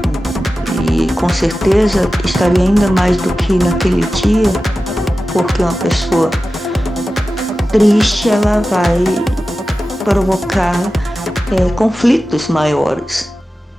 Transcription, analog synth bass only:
X:1
M:4/4
L:1/16
Q:1/4=143
K:Cphr
V:1 name="Analog synth bass" clef=bass
z2 C,, F,,, z F,,, z F,,, z2 C,, C,, z B,,, z B,,, | z2 F,,, F,,, z F,, z C,, z2 F,,, F,,, z F,,, z F,,, | z2 C,, F,,, z F,,, z F,,, z2 C,, C,, z B,,, z B,,, | z16 |
z16 | z16 | z12 z2 F,,,2 | z16 |]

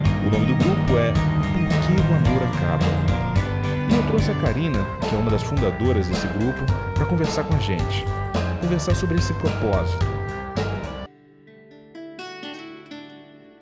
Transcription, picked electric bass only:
X:1
M:4/4
L:1/8
Q:1/4=108
K:Cdor
V:1 name="Picked electric bass" clef=bass
G,,,2 G,,,2 D,,2 D,, A,,, | B,,,2 F,,,2 G,,,2 D,, =B,,, | C,, C,, C,, B,,, C,, F,, C,, C,, | G,,, G,,, C,, G,,, G,,, G,,, F,, D,, |
G,,, G,,, G,,, F,,, G,,, C,, G,,, C,, |]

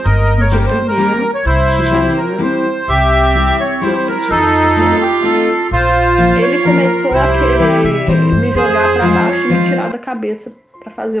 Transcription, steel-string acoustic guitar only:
X:1
M:3/4
L:1/8
Q:1/4=127
K:Cphr
V:1 name="Steel-string acoustic guitar"
z2 [G,B,DG] z [G,B,DG] z | z2 [G,C=EG] z [G,CEG] z | z2 [G,C=EG] z [G,CEG] z | z2 [=A,CEF] z [A,CEF] z |
z2 [F,B,DF] z [F,B,DF] z | z2 [=E,G,C=E] z [E,G,CE] z | z2 [F,A,CF] z [F,A,CF] z |]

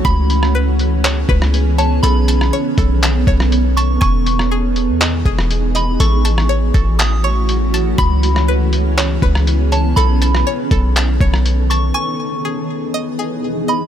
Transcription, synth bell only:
X:1
M:4/4
L:1/8
Q:1/4=121
K:E
V:1 name="Synth bell"
b2 z4 z a | b6- b c' | c'2 z4 z b | c'4 d' c' z2 |
b2 z4 z a | b6- b c' | c'2 z4 z b |]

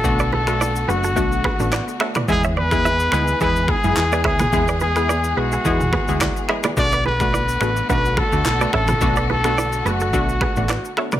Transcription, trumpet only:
X:1
M:4/4
L:1/8
Q:"Swing 16ths" 1/4=107
K:Bdor
V:1 name="Trumpet"
A A2 F4 z | G B3 B G2 G- | G G2 F4 z | d B3 B A2 A- |
A A2 F4 z |]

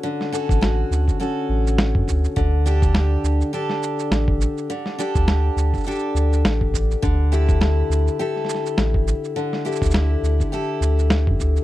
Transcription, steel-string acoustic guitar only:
X:1
M:4/4
L:1/8
Q:"Swing 16ths" 1/4=103
K:Glyd
V:1 name="Steel-string acoustic guitar"
[D,CFA] [CFA] F2 [CFA]4 | D, [DGA] G2 [DGA]4 | D, [DGA] G2 [DGA]4 | D, [EGA] E2 [EGA]4 |
D, [EGA] E2 [EGA]4 |]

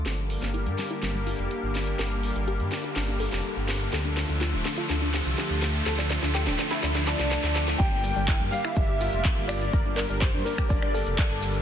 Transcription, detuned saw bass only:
X:1
M:4/4
L:1/16
Q:1/4=124
K:Gdor
V:1 name="Detuned saw bass" clef=bass
G,,,3 G,,,2 G,, z2 G,,,3 F,,, z G,,,3 | G,,,3 G,,,2 G,, z2 G,,,3 F,,, z G,,,3 | D,,3 D,,2 D,,, z2 D,,3 C,, z D,,3 | D,,3 D,,2 D,,, z2 D,,3 C,,2 D,,3 |
G,,,3 G,,,2 G,, z2 G,,,3 F,,, z G,,,3 | G,,,3 G,,,2 G,, z2 G,,,3 F,,, z G,,,3 |]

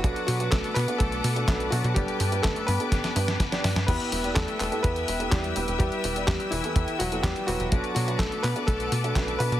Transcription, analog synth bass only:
X:1
M:4/4
L:1/16
Q:1/4=125
K:Em
V:1 name="Analog synth bass" clef=bass
B,,, z B,,2 B,,, z B,, z B,,,2 B,,2 B,,,2 B,, B,, | G,,, z G,,2 G,,, z G,, z G,,, z G,,2 G,,, z G,, G,, | E,, z E,,,2 E,, z E,,, z E,,2 E,,,2 E,,2 E,,, E,,, | E,, z E,,,2 E,, z E,,, z E,, z E,,,2 E,, z E,,, E,,, |
B,,, z B,,2 B,,, z B,, z B,,,2 B,,2 B,,,2 B,, B,, |]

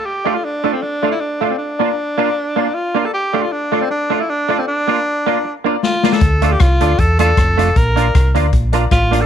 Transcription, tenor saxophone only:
X:1
M:4/4
L:1/16
Q:"Swing" 1/4=156
K:Dm
V:1 name="Tenor saxophone"
G3 F D3 C D3 E D3 C | D12 F3 A | G3 F D3 C D3 E D3 C | D8- D z3 F3 A- |
A3 G F4 A2 A6 | B6 z6 F3 A |]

